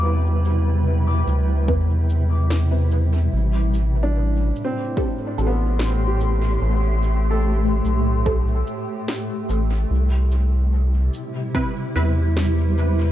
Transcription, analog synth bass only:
X:1
M:4/4
L:1/8
Q:1/4=73
K:Am
V:1 name="Analog synth bass" clef=bass
E,,3 D,, E,,4 | A,,,3 z2 A,,,3 | A,,,3 B,,,2 z2 A,,, | C,,3 z2 E,,3 |]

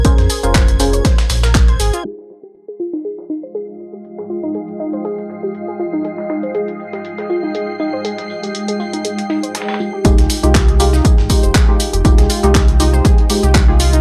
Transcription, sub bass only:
X:1
M:4/4
L:1/16
Q:"Swing 16ths" 1/4=120
K:Fm
V:1 name="Sub bass" clef=bass
B,,, F,, z F,,,4- F,,, z2 B,,,4 A,,, z | z16 | z16 | z16 |
z16 | F,,, C,, z C,,4- C,, z A,,, z F,,, z3 F,,, | F,,, C,, z C,,4- C,, z3 C,,4- C,, |]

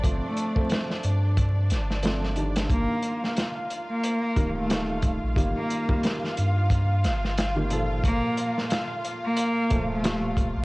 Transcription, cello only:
X:1
M:4/4
L:1/16
Q:"Swing 16ths" 1/4=90
K:Gm
V:1 name="Cello"
z A,3 z12 | B,3 z4 B,4 A,3 z2 | z B,3 z12 | B,3 z4 B,4 A,3 z2 |]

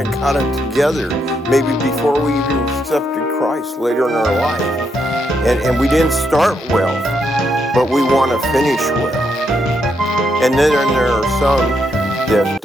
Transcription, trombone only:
X:1
M:4/4
L:1/8
Q:1/4=172
K:Fm
V:1 name="Trombone" clef=bass
G4 z3 G | F E D B, D4 | E6 z E, | C, B,, A,, B,, C,2 A,,2 |
C,4 z2 C,2 | D, D,3 F, F,3 | E,2 B,,2 B,,2 B,,2 | F, A,3 F, A,3 |
G,2 C,2 C,3 E, |]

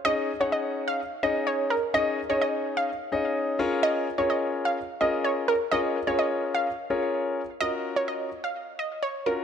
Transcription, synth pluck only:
X:1
M:4/4
L:1/16
Q:1/4=127
K:Bbm
V:1 name="Synth pluck"
e z2 d e z2 f2 z e z d z B z | e z2 d e z2 f3 z6 | e z2 d e z2 f2 z e z d z B z | e z2 d e z2 f3 z6 |
e z2 d e z2 f2 z e z d z B z |]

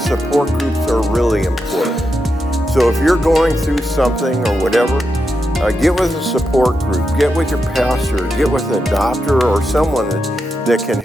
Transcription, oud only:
X:1
M:4/4
L:1/8
Q:"Swing 16ths" 1/4=109
K:Ebmix
V:1 name="Oud"
F2 E4- E z | z2 G2 B4 | A G3 F3 z | z2 E2 G2 F2 |
E6 z2 |]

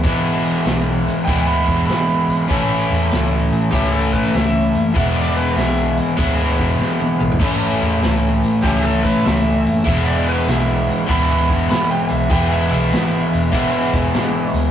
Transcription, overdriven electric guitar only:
X:1
M:4/4
L:1/8
Q:"Swing" 1/4=98
K:Emix
V:1 name="Overdriven electric guitar"
[E,G,B,E]4 [E,G,B,E]4 | [A,,E,A,CE]4 [A,,E,A,CE]4 | [E,G,B,E]4 [E,G,B,E]4 | [A,,E,A,CE]4 [A,,E,A,CE]4 |
[E,G,B,E]4 [E,G,B,E]4 | [E,G,B,E]4 [E,G,B,E]4 |]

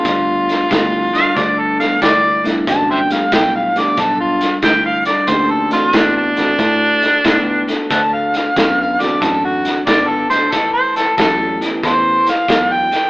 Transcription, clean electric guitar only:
X:1
M:4/4
L:1/8
Q:"Swing" 1/4=92
K:G
V:1 name="Clean electric guitar" clef=bass
[G,,D,]2 [G,,E,] [G,,D,] [G,,D,]2 [G,,E,] [G,,D,] | [G,,D,]2 [G,,E,] [G,,D,] [G,,D,]2 [G,,E,] [G,,D,] | [D,A,]2 [D,B,] [D,A,] [D,A,]2 [D,B,] [D,A,] | [D,A,]2 [D,B,] [D,A,] [D,A,]2 [D,B,] [D,A,] |
[A,,E,]2 [A,,F,] [A,,E,] [A,,E,]2 [A,,F,] [A,,E,] |]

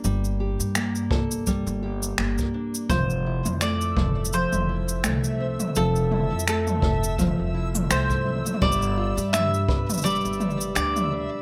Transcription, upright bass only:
X:1
M:4/4
L:1/16
Q:"Swing 16ths" 1/4=84
K:F
V:1 name="Upright bass" clef=bass
G,,,3 G,,3 G,,,3 G,,,3 G,,, z3 | F,,,3 F,,3 F,,,3 F,,,3 C,,3 z | F,,,3 F,,3 F,,,3 F,,,3 C,,3 z | G,,,3 G,,3 G,,,3 G,,,3 D,,3 z |]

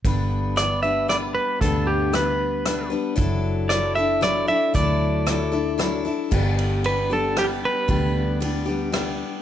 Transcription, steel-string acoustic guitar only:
X:1
M:3/4
L:1/8
Q:1/4=115
K:Glyd
V:1 name="Steel-string acoustic guitar"
[G,,D,G,B,DB]2 [G,B,DB] [G,B,DB] [G,B,DB]2 | [G,,D,G,B,DB]2 [G,B,DB]2 [G,B,DB] [G,B,DB] | [F,DEA]2 [F,DEA] [DEA] [F,DEA] [DEA] | [F,DEA]2 [F,DEA] [DEA] [F,DEA] [DEA] |
[G,,D,G,B,DG]2 [G,B,DG] [G,B,DG] [G,B,DG]2 | [G,,D,G,B,DG]2 [G,B,DG] [G,B,DG] [G,B,DG]2 |]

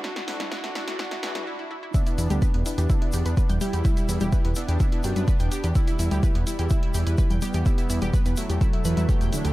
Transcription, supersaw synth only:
X:1
M:4/4
L:1/8
Q:1/4=126
K:Em
V:1 name="Supersaw synth"
[DF] [DF] [DF] [DF] [DF] [DF] z2 | [B,D]3 [B,D]4 [G,E]- | [G,E]3 [B,D]4- [B,D] | [G,E]3 [G,E]4 [G,B,]- |
[G,B,]3 [F,A,]4- [F,A,] |]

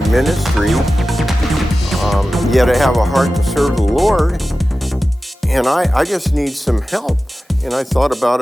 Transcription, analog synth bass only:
X:1
M:4/4
L:1/16
Q:1/4=145
K:Ebdor
V:1 name="Analog synth bass" clef=bass
z =G,,, G,,, G,,, z E,,, E,,, E,,, z B,,, B,,, B,,, z E,,, E,,, E,,, | z F,,, F,,, F,,, z A,,, A,,, A,,, z F,,, F,,, F,,, z F,, F,, F,, | z B,,, B,,, B,,, z F,,, F,,, F,,, z F,,, E,,, E,,, z C,, C,, C,, | z16 |
z16 |]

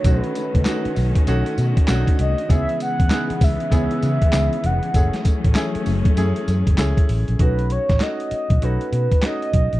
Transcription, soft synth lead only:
X:1
M:4/4
L:1/8
Q:"Swing 16ths" 1/4=98
K:Bmix
V:1 name="Soft synth lead"
B4 z3 d | e f2 e e3 f- | f z6 z | B c d2 B2 d2 |]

